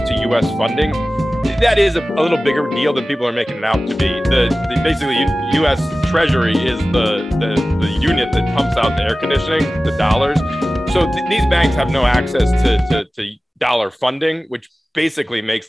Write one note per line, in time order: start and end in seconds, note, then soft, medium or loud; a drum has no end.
0.00 0.13 G3 medium
0.00 0.13 C4 medium
0.00 0.14 E4 medium
0.00 0.14 A4 medium
0.00 0.38 E5 medium
0.05 muted clean electric guitar stroke soft
0.05 muted upright bass stroke soft
0.15 0.77 A2 medium
0.15 0.40 G3 medium
0.15 0.40 C4 medium
0.15 0.40 E4 medium
0.15 0.41 G4 medium
0.15 muted clean electric guitar stroke soft
0.15 closed hi-hat medium
0.31 0.41 C4 soft
0.31 0.41 E4 soft
0.31 0.41 G4 soft
0.41 1.39 G3 medium
0.41 1.39 C4 medium
0.41 1.39 E4 medium
0.41 1.39 A4 medium
0.41 0.93 G5 medium
0.41 snare loud
0.41 closed hi-hat medium
0.41 muted conga soft
0.41 high conga medium
0.67 0.81 E3 medium
0.67 0.81 C4 medium
0.67 0.81 E4 medium
0.67 0.81 G4 medium
0.67 closed hi-hat soft
0.82 0.93 G1 medium
0.82 muted clean electric guitar stroke soft
0.82 kick medium
0.92 1.29 A1 medium
0.92 1.07 E3 medium
0.92 1.07 C4 medium
0.92 1.07 E4 medium
0.92 1.07 G4 medium
0.92 1.45 C5 medium
0.92 closed hi-hat medium
0.92 muted conga soft
1.08 muted clean electric guitar stroke soft
1.19 muted clean electric guitar stroke soft
1.19 closed hi-hat medium
1.19 muted conga soft
1.19 high conga medium
1.32 1.91 A1 medium
1.43 1.58 E3 medium
1.43 1.57 C4 medium
1.43 1.57 E4 medium
1.43 1.57 G4 medium
1.43 1.93 E5 medium
1.43 snare medium
1.43 closed hi-hat medium
1.43 high conga medium
1.58 muted clean electric guitar stroke soft
1.58 kick medium
1.70 1.83 E3 medium
1.70 1.83 C4 medium
1.70 1.83 E4 medium
1.70 1.83 G4 medium
1.70 closed hi-hat medium
1.94 2.09 F3 medium
1.94 2.09 A#3 medium
1.94 2.09 D4 medium
1.94 2.09 A4 medium
1.94 2.21 D5 medium
2.09 2.44 G3 medium
2.09 2.44 A#3 medium
2.09 2.45 F4 medium
2.09 2.45 A4 medium
2.19 2.45 F5 medium
2.19 muted clean electric guitar stroke soft
2.34 2.45 A#3 soft
2.34 2.45 D4 soft
2.34 2.45 A4 soft
2.45 2.70 G3 medium
2.45 2.70 A#3 medium
2.45 2.70 F4 medium
2.45 2.71 A4 medium
2.45 2.93 C5 medium
2.45 muted clean electric guitar stroke soft
2.71 2.85 F3 medium
2.71 2.97 G3 medium
2.71 2.85 A#3 medium
2.71 2.97 A#3 medium
2.71 2.85 D4 medium
2.71 2.97 F4 medium
2.71 2.98 A4 medium
2.71 2.85 A4 medium
2.86 muted clean electric guitar stroke soft
2.97 3.11 F#3 medium
2.97 3.10 C#4 medium
2.97 3.10 D4 medium
2.97 3.10 G#4 medium
2.97 3.70 D5 medium
3.11 muted clean electric guitar stroke soft
3.22 muted clean electric guitar stroke soft
3.47 3.61 F#3 medium
3.47 3.61 C#4 medium
3.47 3.61 D4 medium
3.47 3.60 G#4 medium
3.47 high tom soft
3.62 muted clean electric guitar stroke soft
3.73 3.87 F#3 medium
3.73 3.98 F#3 medium
3.73 3.98 A#3 medium
3.73 3.87 C#4 medium
3.73 3.86 D4 medium
3.73 3.98 D4 medium
3.73 3.86 G#4 medium
3.73 3.98 G#4 medium
3.73 kick medium
3.87 muted clean electric guitar stroke soft
3.87 snare medium
3.99 4.12 D#2 medium
3.99 4.15 F#3 medium
3.99 4.23 F#3 medium
3.99 4.15 G#3 medium
3.99 4.15 C#4 medium
3.99 4.24 C#4 medium
3.99 4.16 F4 medium
3.99 4.24 F4 medium
3.99 4.24 G#4 medium
3.99 4.52 C#5 medium
3.99 kick loud
3.99 closed hi-hat medium
3.99 muted conga soft
4.14 muted upright bass stroke soft
4.24 4.61 A#1 medium
4.24 5.10 F#3 medium
4.24 5.10 C#4 medium
4.24 5.10 F4 medium
4.24 5.10 A#4 medium
4.24 muted clean electric guitar stroke soft
4.24 kick medium
4.24 closed hi-hat medium
4.38 4.49 G#3 soft
4.38 4.49 C#4 soft
4.38 4.49 F4 soft
4.50 5.00 F5 medium
4.50 muted clean electric guitar stroke soft
4.50 snare loud
4.50 closed hi-hat medium
4.63 muted clean electric guitar stroke soft
4.63 muted upright bass stroke soft
4.63 kick medium
4.75 5.00 D#2 medium
4.75 4.89 F#3 medium
4.75 4.88 G#3 medium
4.75 4.88 C#4 medium
4.75 4.88 F4 medium
4.75 closed hi-hat medium
4.75 muted conga soft
4.75 high conga medium
4.89 muted clean electric guitar stroke soft
4.89 kick medium
4.89 snare soft
5.00 5.79 G#5 loud
5.00 closed hi-hat medium
5.00 muted conga soft
5.14 6.03 F#3 medium
5.14 5.25 G#3 soft
5.14 5.25 C#4 soft
5.14 6.03 C#4 medium
5.14 5.25 F4 soft
5.14 6.04 F4 medium
5.14 6.04 A#4 medium
5.26 5.63 G#2 medium
5.26 muted clean electric guitar stroke soft
5.26 closed hi-hat medium
5.26 muted conga soft
5.39 muted clean electric guitar stroke soft
5.51 5.68 F#3 medium
5.51 5.68 G#3 medium
5.51 5.68 C#4 medium
5.51 5.68 F4 medium
5.51 snare loud
5.51 closed hi-hat medium
5.51 high conga medium
5.66 5.90 D#2 medium
5.77 6.80 D#5 medium
5.77 muted clean electric guitar stroke soft
5.77 open hi-hat medium
5.77 high conga medium
5.91 6.02 D#2 medium
5.91 muted clean electric guitar stroke soft
6.03 6.16 F2 medium
6.03 6.19 D#3 medium
6.03 6.19 G#3 medium
6.03 6.19 C4 medium
6.03 6.19 F4 medium
6.03 kick medium
6.03 closed hi-hat medium
6.03 muted conga soft
6.17 muted upright bass stroke soft
6.28 6.65 F2 medium
6.28 muted clean electric guitar stroke soft
6.28 kick medium
6.28 closed hi-hat medium
6.28 high conga medium
6.42 6.53 G#3 soft
6.42 6.53 C4 medium
6.42 6.53 F4 medium
6.54 6.91 G#3 medium
6.54 6.91 C4 medium
6.54 6.91 D#4 medium
6.54 6.92 A#4 medium
6.54 muted clean electric guitar stroke soft
6.54 snare loud
6.54 closed hi-hat medium
6.68 muted clean electric guitar stroke soft
6.68 muted upright bass stroke soft
6.68 kick medium
6.68 snare soft
6.79 7.03 F2 medium
6.79 6.93 D#3 medium
6.79 6.92 G#3 medium
6.79 6.92 C4 medium
6.79 6.92 F4 medium
6.79 closed hi-hat medium
6.79 muted conga soft
6.94 7.29 G#3 medium
6.94 7.29 C4 medium
6.94 7.29 D#4 medium
6.94 7.29 F4 medium
6.94 kick medium
6.94 snare soft
7.06 closed hi-hat medium
7.06 muted conga soft
7.18 7.29 G#3 soft
7.18 7.30 C4 medium
7.18 7.30 F4 medium
7.30 7.67 D#3 medium
7.30 7.55 G#3 medium
7.30 7.55 C4 medium
7.30 7.55 D#4 medium
7.30 7.55 F4 medium
7.30 muted clean electric guitar stroke soft
7.30 closed hi-hat medium
7.30 muted conga soft
7.45 muted clean electric guitar stroke soft
7.56 7.72 D#3 medium
7.56 7.72 G#3 medium
7.56 8.04 G#3 medium
7.56 8.05 C4 medium
7.56 7.72 C4 medium
7.56 8.05 D#4 medium
7.56 7.72 F4 medium
7.56 8.05 A#4 loud
7.56 8.04 D#5 medium
7.56 snare loud
7.56 closed hi-hat medium
7.56 high conga medium
7.70 7.93 F2 medium
7.81 muted clean electric guitar stroke soft
7.81 open hi-hat medium
7.81 high conga medium
7.96 8.06 D2 medium
7.96 muted clean electric guitar stroke soft
8.06 8.20 D#2 loud
8.06 8.31 F#3 medium
8.06 8.23 F#3 medium
8.06 8.24 G#3 medium
8.06 8.31 C#4 medium
8.06 8.24 C#4 medium
8.06 8.31 F4 medium
8.06 8.24 F4 medium
8.06 8.31 G#4 medium
8.06 8.61 F#5 medium
8.06 kick loud
8.06 closed hi-hat medium
8.06 muted conga soft
8.22 muted upright bass stroke soft
8.32 8.69 A#1 medium
8.32 9.17 F#3 medium
8.32 9.17 C#4 medium
8.32 9.17 F4 medium
8.32 9.18 A#4 medium
8.32 muted clean electric guitar stroke soft
8.32 kick medium
8.32 closed hi-hat medium
8.46 8.57 G#3 soft
8.46 8.58 C#4 soft
8.46 8.58 F4 medium
8.46 snare soft
8.58 9.12 F5 medium
8.58 muted clean electric guitar stroke soft
8.58 snare loud
8.58 closed hi-hat medium
8.72 muted upright bass stroke soft
8.72 muted clean electric guitar stroke soft
8.72 kick medium
8.72 snare soft
8.83 9.07 D#2 medium
8.83 8.97 F#3 medium
8.83 8.97 G#3 medium
8.83 8.97 C#4 medium
8.83 8.97 F4 medium
8.83 snare soft
8.83 closed hi-hat medium
8.83 muted conga soft
8.83 high conga medium
8.98 muted clean electric guitar stroke soft
8.98 kick medium
9.09 9.64 D#5 medium
9.09 closed hi-hat medium
9.09 muted conga soft
9.22 10.10 F#3 medium
9.22 9.34 G#3 soft
9.22 10.11 C#4 medium
9.22 9.34 C#4 soft
9.22 10.11 F4 medium
9.22 9.34 F4 medium
9.22 10.11 A#4 medium
9.34 9.71 G#2 medium
9.34 muted clean electric guitar stroke soft
9.34 closed hi-hat medium
9.34 muted conga soft
9.48 muted clean electric guitar stroke soft
9.60 9.76 F#3 medium
9.60 9.76 G#3 medium
9.60 9.76 C#4 medium
9.60 9.76 F4 medium
9.60 10.14 C#5 medium
9.60 snare loud
9.60 closed hi-hat medium
9.60 high conga medium
9.74 9.97 D#2 medium
9.85 muted clean electric guitar stroke soft
9.85 open hi-hat medium
9.85 high conga medium
9.99 10.10 D#2 medium
9.99 muted clean electric guitar stroke soft
10.10 10.24 G#1 medium
10.10 10.26 F#3 medium
10.10 10.27 A#3 medium
10.10 10.27 C4 medium
10.10 10.27 F4 medium
10.10 10.41 F#5 loud
10.10 kick medium
10.10 closed hi-hat medium
10.10 muted conga soft
10.26 muted upright bass stroke soft
10.36 10.72 D#2 medium
10.36 10.91 D#5 medium
10.36 muted clean electric guitar stroke soft
10.36 kick medium
10.36 closed hi-hat medium
10.36 high conga medium
10.49 10.60 A#3 soft
10.49 10.61 C4 soft
10.49 10.61 F4 soft
10.49 snare soft
10.61 10.98 F#3 medium
10.61 10.98 C4 medium
10.61 10.99 F4 medium
10.61 10.99 A#4 medium
10.61 snare loud
10.61 closed hi-hat medium
10.75 muted clean electric guitar stroke soft
10.75 muted upright bass stroke soft
10.75 kick medium
10.87 11.11 G#1 medium
10.87 11.01 F#3 medium
10.87 11.01 A#3 medium
10.87 11.00 C4 medium
10.87 11.00 F4 medium
10.87 11.90 G#5 medium
10.87 closed hi-hat medium
10.87 muted conga soft
11.00 11.35 F#3 medium
11.00 11.36 C4 medium
11.00 11.36 F4 medium
11.00 11.36 C5 medium
11.00 kick medium
11.12 closed hi-hat medium
11.12 muted conga soft
11.26 11.37 A#3 soft
11.26 11.37 C4 soft
11.26 11.38 F4 soft
11.37 11.74 C2 medium
11.37 11.62 F#3 medium
11.37 11.62 C4 medium
11.37 11.62 F4 medium
11.37 11.62 G#4 medium
11.37 muted clean electric guitar stroke soft
11.37 closed hi-hat medium
11.37 muted conga soft
11.52 muted clean electric guitar stroke soft
11.63 12.12 F#3 medium
11.63 11.80 F#3 medium
11.63 11.80 A#3 medium
11.63 12.12 C4 medium
11.63 11.80 C4 medium
11.63 12.12 F4 medium
11.63 11.80 F4 medium
11.63 12.12 A#4 medium
11.63 11.87 D#5 medium
11.63 snare loud
11.63 closed hi-hat medium
11.63 high conga medium
11.78 12.01 G#1 medium
11.88 12.12 G#5 medium
11.88 muted clean electric guitar stroke soft
11.88 open hi-hat medium
11.88 high conga medium
12.02 12.13 G#1 medium
12.02 muted clean electric guitar stroke soft
12.14 12.27 D#2 medium
12.14 12.30 F#3 medium
12.14 12.38 F#3 medium
12.14 12.30 G#3 medium
12.14 12.39 C#4 medium
12.14 12.31 C#4 medium
12.14 12.31 F4 medium
12.14 12.39 F4 medium
12.14 12.39 G#4 medium
12.14 kick medium
12.14 closed hi-hat medium
12.14 muted conga soft
12.28 muted upright bass stroke soft
12.39 12.76 A#1 medium
12.39 13.02 F3 medium
12.39 13.02 F#3 medium
12.39 13.02 C#4 medium
12.39 13.02 G#4 medium
12.39 12.93 F#5 medium
12.39 muted clean electric guitar stroke soft
12.39 kick medium
12.39 closed hi-hat medium
12.53 12.64 G#3 soft
12.53 12.64 C#4 soft
12.53 12.64 F4 medium
12.65 muted clean electric guitar stroke soft
12.65 snare loud
12.65 closed hi-hat medium
12.78 muted clean electric guitar stroke soft
12.78 muted upright bass stroke soft
12.78 kick medium
12.78 snare soft
12.90 13.02 D#2 medium
12.90 13.02 F#3 medium
12.90 13.02 G#3 medium
12.90 13.02 C#4 medium
12.90 13.02 F4 medium
12.90 13.02 F5 medium
12.90 snare soft
12.90 closed hi-hat medium
12.90 muted conga soft
12.90 high conga medium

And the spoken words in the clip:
to U.S. funding that is a, a, little bigger deal than people are making it out to be. The, the basically U, U.S. Treasury is the the the unit that pumps out the air conditioning, the dollars. So th- these banks have no access to, to, to dollar funding, which basically makes